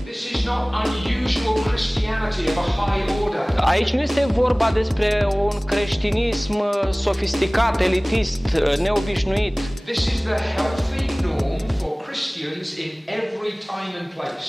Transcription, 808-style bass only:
0.34 C2
1.06 C2
1.26 C2
1.66 F1
1.97 F1
2.68 F1
2.88 F1
3.49 D2
4.30 D2
4.50 D2
4.70 D2
4.91 G1
5.21 G1
5.72 A#1
5.82 G1
5.92 G1
6.12 G1
6.83 C2
7.54 C2
7.74 C2
8.15 F1
8.45 F1
9.16 F1
9.36 F1
9.97 D2
10.79 D2
10.99 D2
11.19 D2
11.39 G1
11.70 G1

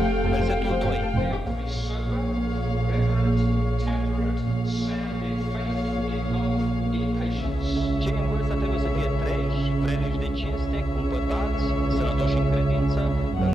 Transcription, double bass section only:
0.24 F1
0.85 F1
1.15 F1
1.46 A#1
4.46 A#1
7.45 C#2
10.42 C#2
13.36 F#1

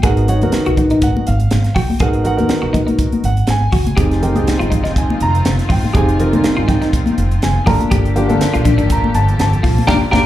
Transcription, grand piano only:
0.03 B3 D#4 F#4 A#4 F#5
0.28 B3 D#4 F#4 C#5 F#5
0.42 B3 D#4 F#4 A#4
1.03 F#5
1.27 F5
1.75 G5
2.00 B3 D#4 F#4 A#4 F#5
2.23 B3 D#4 F#4 A#4 F#5
2.36 B3 D#4 F#4 A#4
3.25 F#5
3.50 G#5
3.96 C4 D#4 G4 G#4
4.21 C4 D#4 G4 A#4 G5
4.35 C4 D#4 G4 G#4
4.98 G#5
5.22 A#5
5.72 G5
5.95 C4 D#4 G4 G#4 G#5
6.19 C4 D#4 G4 A#4
6.32 G3 C4 D#4 A#4
6.69 G5
7.43 G#5
7.67 A#3 D4 F4 A4 A#5
8.15 A#3 D4 F4 G4
8.28 A#3 D4 F4 A4
8.92 A#5
9.15 A5
9.41 A5
9.87 D4 F4 G4 F5 G5 A#5
10.11 D4 F4 G4 F5 G5 A#5

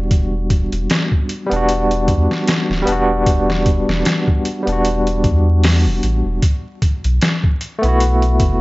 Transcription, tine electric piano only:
Already playing: G3 B3 D4 F#4
1.46 G3 B3
1.53 D4 F#4
2.82 G3 B3
2.89 D4 F#4
4.63 G3 B3
4.69 D4 F#4
7.79 A3 B3
7.85 E4 F#4

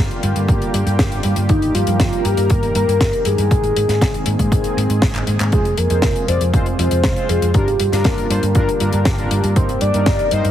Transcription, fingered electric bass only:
0.23 G2
0.36 G2
0.49 G1
0.74 G2
0.86 G2
0.99 G1
1.24 G2
1.37 G2
1.49 G1
1.75 G2
1.87 G2
2.00 G1
2.25 G2
2.37 G2
2.50 G1
2.75 G2
2.88 G2
3.01 G1
3.26 G2
3.38 G2
3.51 G#1
3.76 G#2
3.89 G#2
4.01 G#1
4.26 G#2
4.39 G#2
4.52 G#1
4.77 G#2
4.90 G#2
5.02 G#1
5.28 G#2
5.40 G#2
5.53 F1
5.78 F2
5.91 F2
6.28 F2
6.41 F2
6.53 F1
6.79 F2
6.91 F2
7.04 F1
7.29 F2
7.42 F2
7.54 G1
7.80 G2
7.92 G2
8.05 G1
8.30 G2
8.43 G2
8.55 G1
8.81 G2
8.93 G2
9.06 G1
9.31 G2
9.44 G2
9.56 G1
9.82 G2
9.94 G2
10.07 G1
10.32 G2
10.44 G2

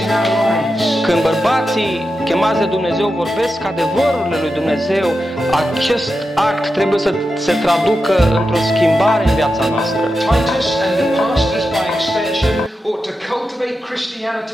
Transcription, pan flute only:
0.02 G5
0.07 E5
0.78 C#5
1.14 C#5
1.32 C5
1.67 C5
1.85 C#5
3.26 E5
3.42 E5
3.79 C#5
3.96 F5
4.33 D5
5.03 C5
5.39 C5
5.56 D5
5.73 C5
6.08 D5
7.49 F5
7.68 F5
8.04 D5
8.21 C#5
8.56 E5
9.27 C#5
9.61 C#5
9.80 C5
10.15 C5
10.31 C#5
11.74 E5
11.91 E5
12.24 C#5
12.42 C5

